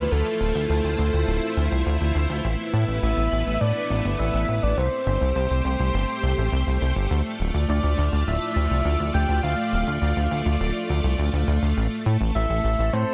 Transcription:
0.00 2.40 A3 medium
0.00 4.73 E4 medium
0.00 2.40 F4 medium
0.00 0.13 B4 medium
0.11 0.22 D2 loud
0.11 0.69 A4 loud
0.11 2.42 C5 loud
0.41 0.52 D1 loud
0.55 0.66 D2 medium
0.69 0.81 D2 loud
0.69 2.11 A4 medium
0.84 0.95 D2 medium
0.99 1.10 D2 loud
1.13 1.24 D2 medium
1.28 1.39 D1 loud
1.57 1.68 D2 medium
1.72 1.83 C2 medium
1.86 1.97 D2 loud
2.01 2.12 D2 medium
2.15 2.26 D2 loud
2.30 2.41 D2 medium
2.44 2.55 A1 loud
2.44 4.75 A3 medium
2.44 4.75 B3 medium
2.44 4.75 B4 medium
2.73 2.84 A2 medium
2.88 2.99 A1 medium
3.02 3.14 A1 loud
3.02 3.50 E5 loud
3.17 3.28 A1 medium
3.32 3.43 A1 loud
3.46 3.57 A1 medium
3.54 3.62 E5 medium
3.61 3.72 A2 loud
3.61 4.20 D5 loud
3.90 4.01 A1 loud
4.05 4.16 G1 medium
4.19 4.30 A1 loud
4.19 4.64 E5 loud
4.34 4.45 A1 medium
4.48 4.59 A1 medium
4.63 4.74 A1 medium
4.63 4.79 D5 loud
4.77 4.88 C2 loud
4.77 13.14 A3 medium
4.77 7.08 G4 medium
4.77 5.35 C5 loud
4.77 7.08 C5 loud
5.07 5.18 G1 loud
5.21 5.32 C2 medium
5.36 5.47 C2 loud
5.36 6.77 C5 medium
5.50 5.61 C2 medium
5.65 5.76 C2 loud
5.79 5.90 C2 medium
5.94 6.05 G1 loud
6.23 6.34 C2 medium
6.38 6.49 A1 medium
6.52 6.63 C2 loud
6.67 6.78 C2 medium
6.81 6.92 C2 loud
6.96 7.07 G1 medium
7.11 7.21 D2 loud
7.11 11.73 F4 medium
7.11 11.73 D5 medium
7.40 7.51 D1 medium
7.54 7.65 D2 medium
7.69 7.80 D2 loud
7.69 8.23 D5 medium
7.83 7.94 D2 medium
7.98 8.09 D2 loud
8.12 8.23 D2 medium
8.27 8.38 D1 loud
8.27 9.10 E5 loud
8.56 8.67 D2 medium
8.70 8.82 C2 medium
8.85 8.96 D2 loud
9.00 9.11 D2 medium
9.14 9.25 D2 loud
9.14 9.41 G5 loud
9.29 9.40 D2 medium
9.43 9.54 D2 loud
9.43 10.56 F5 loud
9.73 9.84 D1 loud
9.87 9.98 D2 medium
10.02 10.13 D2 loud
10.16 10.27 D2 medium
10.31 10.42 D2 loud
10.46 10.57 D2 medium
10.60 10.71 D1 loud
10.89 11.00 D2 medium
11.04 11.15 C2 medium
11.18 11.29 D2 loud
11.33 11.44 D2 medium
11.48 11.58 D2 loud
11.62 11.73 D2 medium
11.76 11.88 A1 loud
11.76 13.14 A4 medium
12.06 12.17 A2 medium
12.20 12.31 A1 medium
12.35 12.46 A1 loud
12.35 12.95 E5 loud
12.50 12.60 A1 medium
12.64 12.75 A1 loud
12.79 12.90 A1 medium
12.93 13.04 A2 loud
12.93 13.14 C5 loud

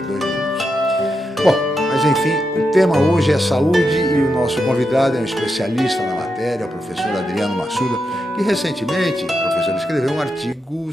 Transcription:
0.00 1.34 C3 medium
0.00 0.21 C5 medium
0.21 0.58 G3 medium
0.21 0.59 D5 medium
0.59 0.97 C4 medium
0.59 1.14 E5 loud
0.99 1.36 G3 medium
1.37 2.90 D3 medium
1.37 1.73 D5 loud
1.77 2.15 A3 medium
1.77 2.14 A4 medium
2.15 2.54 D4 medium
2.15 2.96 A4 medium
2.55 2.93 A3 medium
2.94 3.71 G2 medium
2.94 4.11 B4 medium
3.34 3.72 D3 soft
3.73 4.53 E2 medium
3.73 4.59 A4 medium
4.15 4.55 B2 medium
4.57 6.14 A2 medium
4.57 5.32 B4 medium
4.97 5.36 E3 soft
5.32 5.38 A4 medium
5.37 5.76 A3 medium
5.37 5.48 G#4 medium
5.78 6.17 C#4 medium
5.78 6.97 F#4 medium
6.18 7.70 A#2 medium
6.59 6.97 E3 soft
6.98 7.35 F#3 medium
6.98 7.33 G#4 medium
7.37 7.74 A#3 medium
7.37 7.76 A#4 medium
7.74 9.25 B2 medium
7.74 8.48 B4 medium
8.12 8.49 F#3 soft
8.52 8.89 D4 medium
8.89 9.28 F#4 medium
8.89 9.28 C#5 loud
9.29 10.08 E3 medium
9.29 10.11 E5 loud
9.69 10.08 B3 soft
10.08 10.49 E3 soft
10.08 10.53 G#4 medium

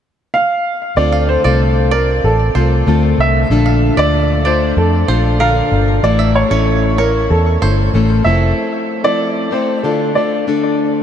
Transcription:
0.34 0.93 F5 loud
0.96 1.36 D2 medium
0.96 1.44 D3 medium
0.96 1.45 A3 medium
0.96 1.44 C4 medium
0.96 1.44 F4 medium
0.96 1.43 A4 medium
0.96 1.30 D5 medium
1.12 1.28 F5 medium
1.29 1.88 C5 medium
1.44 2.20 C2 medium
1.44 1.93 D3 soft
1.44 1.93 A3 medium
1.44 1.91 C4 medium
1.44 1.92 F4 medium
1.44 1.92 A4 medium
1.44 1.59 D5 medium
1.91 2.54 C4 medium
1.91 2.56 F4 medium
1.91 2.25 A#4 medium
1.91 2.22 D5 medium
2.24 2.50 A1 medium
2.24 3.22 A4 medium
2.54 2.81 C2 medium
2.54 2.86 A3 medium
2.54 2.87 C4 medium
2.54 2.87 F4 medium
2.54 2.87 A4 medium
2.54 2.85 C5 medium
2.87 3.13 D2 medium
2.87 3.50 D3 medium
2.87 3.50 A3 medium
2.87 3.51 C4 medium
2.87 3.51 F4 medium
2.87 3.51 A4 medium
3.18 3.44 C2 medium
3.18 4.01 E5 loud
3.50 3.89 A#1 loud
3.50 3.98 A#2 medium
3.50 3.97 D3 medium
3.50 3.97 A3 medium
3.50 3.97 D4 medium
3.50 3.96 F4 medium
3.50 3.96 A4 medium
3.66 3.81 F5 medium
3.97 4.73 D2 medium
3.97 4.46 A#2 medium
3.97 4.46 D3 medium
3.97 4.43 A3 medium
3.97 4.44 D4 medium
3.97 4.45 F4 medium
3.97 4.45 A4 medium
3.97 4.13 D5 medium
3.97 4.47 D5 loud
4.44 5.07 A3 medium
4.44 5.08 D4 medium
4.44 5.08 F4 medium
4.44 5.10 A4 medium
4.44 4.78 C5 medium
4.44 4.75 D5 medium
4.77 5.03 F2 medium
4.77 5.43 A4 medium
5.08 5.60 A#1 medium
5.08 5.40 A3 medium
5.08 5.39 D4 medium
5.08 5.40 F4 medium
5.08 5.40 A4 medium
5.08 5.39 C5 medium
5.39 6.03 A#2 medium
5.39 6.03 D3 medium
5.39 6.04 D4 medium
5.39 6.04 F4 medium
5.39 6.05 A4 medium
5.39 5.85 A#4 medium
5.39 6.05 F5 loud
5.72 5.98 G1 medium
6.03 6.42 A1 loud
6.03 6.51 A2 medium
6.03 6.50 E3 medium
6.03 6.50 A3 medium
6.03 6.49 E4 medium
6.03 6.49 A4 medium
6.03 6.36 D5 medium
6.19 6.34 E5 medium
6.35 7.01 C#5 medium
6.50 7.26 A1 medium
6.50 6.99 A2 medium
6.50 6.99 E3 soft
6.50 6.99 A3 medium
6.50 6.97 C#4 medium
6.50 6.98 E4 medium
6.50 6.98 A4 medium
6.50 6.66 C#5 medium
6.98 7.61 C#4 medium
6.98 7.62 E4 medium
6.98 7.31 A#4 medium
6.98 7.28 C#5 medium
7.30 7.56 E2 medium
7.30 8.28 A4 medium
7.61 7.88 G1 medium
7.61 7.93 A3 medium
7.61 7.94 C#4 medium
7.61 7.94 E4 medium
7.61 7.94 A4 medium
7.61 7.92 C5 medium
7.94 8.20 A1 medium
7.94 8.25 A2 medium
7.94 8.24 E3 medium
7.94 8.24 A3 medium
7.94 8.25 C#4 medium
7.94 8.25 E4 medium
7.94 8.25 A4 medium
8.24 8.51 F1 loud
8.24 9.06 F3 medium
8.24 9.05 A3 medium
8.24 9.04 C4 medium
8.24 9.03 E4 medium
8.24 9.04 A4 medium
8.24 9.06 E5 medium
9.04 9.53 F3 medium
9.04 9.50 A3 medium
9.04 9.51 C4 medium
9.04 9.52 E4 medium
9.04 9.52 A4 medium
9.04 9.53 D5 loud
9.51 9.83 A3 medium
9.51 9.83 C4 medium
9.51 9.84 E4 medium
9.51 9.84 A4 medium
9.51 9.85 C5 medium
9.83 10.15 D3 medium
9.83 10.14 A3 medium
9.83 10.15 D4 medium
9.83 10.16 F4 medium
9.83 10.16 A4 medium
10.15 10.46 A3 medium
10.15 10.47 D4 medium
10.15 10.47 F4 medium
10.15 10.47 A4 medium
10.15 10.74 D5 medium
10.47 11.03 D3 medium
10.47 11.03 A3 medium
10.47 11.03 D4 medium
10.47 11.03 F4 medium
10.47 11.03 A4 medium

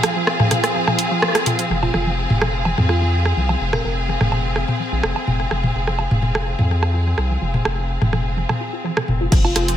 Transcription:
0.00 0.06 F3 medium
0.00 9.31 C4 medium
0.00 9.32 G#4 medium
0.00 9.32 F5 medium
0.00 cross-stick medium
0.00 open hi-hat medium
0.00 high woodblock medium
0.16 0.23 F3 medium
0.27 cross-stick medium
0.40 0.42 F3 medium
0.40 mid tom medium
0.51 0.58 F3 medium
0.51 cross-stick soft
0.51 open hi-hat medium
0.51 high tom medium
0.64 cross-stick medium
0.64 closed hi-hat soft
0.75 0.78 F3 medium
0.87 0.94 F3 medium
0.87 cross-stick soft
0.87 high tom soft
0.87 high woodblock medium
0.99 open hi-hat medium
1.11 1.14 F3 medium
1.22 1.30 F3 medium
1.22 cross-stick medium
1.35 cross-stick medium
1.35 closed hi-hat medium
1.46 1.49 F3 medium
1.46 open hi-hat medium
1.46 high tom medium
1.59 1.66 F3 medium
1.59 closed hi-hat soft
1.70 1.89 F1 loud
1.70 1.78 F3 medium
1.83 1.90 F4 medium
1.83 high tom soft
1.83 high woodblock medium
1.94 2.26 F1 medium
1.94 1.97 F3 medium
1.94 2.02 F4 medium
1.94 cross-stick soft
2.06 2.13 F3 medium
2.30 2.74 F1 medium
2.30 2.33 F3 medium
2.30 mid tom medium
2.42 2.49 F3 medium
2.42 cross-stick medium
2.42 high tom medium
2.65 2.68 F3 medium
2.65 high woodblock medium
2.78 3.33 F2 medium
2.78 2.85 F3 medium
2.78 mid tom medium
2.89 2.97 F4 medium
2.89 cross-stick soft
3.02 3.04 F3 medium
3.02 3.09 F4 medium
3.13 3.20 F3 medium
3.25 cross-stick soft
3.37 3.56 C2 medium
3.37 3.40 F3 medium
3.49 3.56 F3 medium
3.49 high woodblock medium
3.61 3.80 F1 medium
3.73 3.76 F3 medium
3.73 3.80 A#4 medium
3.73 cross-stick medium
3.73 high tom soft
3.84 4.17 F1 medium
3.84 3.92 F3 medium
3.84 3.92 A#4 medium
4.08 4.11 F3 medium
4.21 4.64 F1 medium
4.21 4.27 F3 medium
4.21 cross-stick soft
4.21 mid tom medium
4.32 high tom medium
4.32 high woodblock medium
4.45 4.47 F3 medium
4.56 4.63 F3 medium
4.56 cross-stick soft
4.68 high tom soft
4.80 4.83 F3 medium
4.92 5.01 A#1 medium
4.92 4.99 F3 medium
5.03 5.13 F1 medium
5.03 cross-stick medium
5.16 5.19 F3 medium
5.16 high woodblock medium
5.27 5.46 F1 loud
5.27 5.35 F3 medium
5.27 high tom medium
5.51 5.70 F1 medium
5.51 5.54 F3 medium
5.51 cross-stick soft
5.64 5.70 F3 medium
5.64 high tom medium
5.75 6.07 F1 medium
5.87 5.90 F3 medium
5.87 cross-stick soft
5.99 6.06 F3 medium
5.99 high woodblock medium
6.11 6.55 F1 medium
6.11 mid tom medium
6.22 6.25 F3 medium
6.22 high tom medium
6.35 6.42 F3 medium
6.35 cross-stick medium
6.59 7.14 F2 medium
6.59 6.62 F3 medium
6.59 mid tom medium
6.70 6.78 F3 medium
6.83 cross-stick soft
6.83 high woodblock medium
6.94 6.97 F3 medium
7.07 7.13 F3 medium
7.18 7.37 C2 medium
7.18 cross-stick soft
7.30 7.33 F3 medium
7.42 7.61 F1 medium
7.42 7.49 F3 medium
7.54 high tom soft
7.65 7.98 F1 medium
7.65 7.68 F3 medium
7.65 cross-stick medium
7.65 high woodblock medium
7.78 7.85 F3 medium
8.02 8.45 F1 medium
8.02 8.04 F3 medium
8.02 mid tom medium
8.13 8.20 F3 medium
8.13 cross-stick soft
8.13 high tom medium
8.37 8.40 F3 medium
8.49 8.56 F3 medium
8.49 cross-stick soft
8.49 high tom medium
8.49 high woodblock medium
8.61 8.64 F4 medium
8.73 8.80 F4 medium
8.84 8.89 F3 loud
8.97 9.04 C3 medium
8.97 cross-stick medium
9.08 9.27 F1 medium
9.08 9.13 F4 medium
9.08 high tom medium
9.21 9.25 F4 loud
9.32 9.51 F1 loud
9.32 9.39 F3 medium
9.32 9.76 C4 medium
9.32 kick loud
9.32 closed hi-hat medium
9.32 crash loud
9.45 9.52 F4 medium
9.45 high woodblock medium
9.56 9.76 F1 medium
9.56 9.59 F3 medium
9.56 9.64 F4 medium
9.56 9.76 G#4 medium
9.56 cross-stick soft
9.56 open hi-hat medium
9.68 9.75 F3 medium
9.68 closed hi-hat soft

